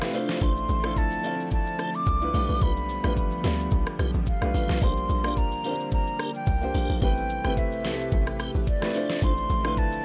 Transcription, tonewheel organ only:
0.14 0.39 D4 medium
0.14 0.39 F4 medium
0.14 0.40 C5 medium
0.41 0.53 D4 loud
0.41 0.53 F4 medium
0.41 0.53 C5 loud
0.84 0.93 D4 medium
0.84 0.93 F4 medium
0.84 0.94 C5 medium
1.24 1.35 D4 medium
1.24 1.35 F4 medium
1.24 1.36 C5 medium
1.79 1.90 D4 medium
1.79 1.91 F4 medium
1.79 1.91 C5 medium
2.34 2.59 F4 medium
2.34 2.60 G4 medium
2.34 2.60 B4 medium
2.61 2.73 F4 medium
2.61 2.73 G4 medium
2.61 2.73 B4 loud
3.04 3.14 F4 medium
3.04 3.14 G4 medium
3.04 3.14 B4 medium
3.44 3.56 F4 medium
3.44 3.56 G4 medium
3.44 3.56 B4 medium
3.99 4.11 F4 medium
3.99 4.11 G4 medium
3.99 4.11 B4 medium
4.54 4.80 F4 medium
4.54 4.80 G4 medium
4.54 4.80 B4 medium
4.81 4.93 D4 medium
4.81 4.93 G4 medium
4.81 4.93 A#4 loud
5.24 5.34 D4 medium
5.24 5.34 G4 medium
5.24 5.34 A#4 medium
5.64 5.76 D4 medium
5.64 5.76 G4 medium
5.64 5.76 A#4 medium
6.19 6.31 D4 medium
6.19 6.31 G4 medium
6.19 6.31 A#4 medium
6.74 7.00 D4 medium
6.74 7.00 G4 medium
6.74 7.00 A#4 medium
7.02 7.13 C4 medium
7.02 7.13 G4 medium
7.02 7.14 B4 loud
7.44 7.54 C4 medium
7.44 7.54 G4 medium
7.44 7.54 B4 medium
7.84 7.96 C4 medium
7.84 7.96 G4 medium
7.84 7.96 B4 medium
8.39 8.51 C4 medium
8.39 8.51 G4 medium
8.39 8.51 B4 medium
8.94 9.20 D4 medium
8.94 9.20 F4 medium
8.94 9.20 C5 medium
9.22 9.34 D4 medium
9.22 9.34 F4 medium
9.22 9.34 C5 loud
9.64 9.74 D4 medium
9.64 9.74 F4 medium
9.64 9.74 C5 medium

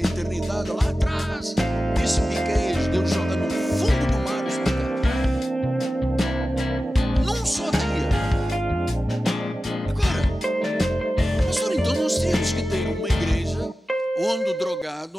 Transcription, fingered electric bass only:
0.00 0.65 F1 medium
0.81 1.30 F1 medium
1.40 muted fingered electric bass stroke soft
1.58 1.96 A1 medium
1.96 2.56 D#2 medium
2.56 2.70 C2 medium
2.73 2.91 F1 medium
2.94 3.40 F2 medium
3.50 muted fingered electric bass stroke soft
3.72 3.86 G2 medium
3.89 4.20 C2 medium
4.66 4.83 C2 loud
5.04 5.36 C2 medium
5.63 5.78 C3 medium
6.02 6.80 C2 medium
6.96 7.45 A#1 medium
7.56 muted fingered electric bass stroke soft
7.73 8.13 D2 medium
8.11 8.72 G#1 medium
8.70 8.85 F2 medium
8.88 9.05 A#1 medium
9.08 9.55 A#2 medium
9.65 muted fingered electric bass stroke soft
9.86 10.00 G1 medium
10.03 10.35 F1 loud
10.80 10.97 F1 loud
11.18 11.50 F1 loud
11.78 11.92 F2 medium
12.17 12.95 F1 medium
13.10 13.59 F1 medium

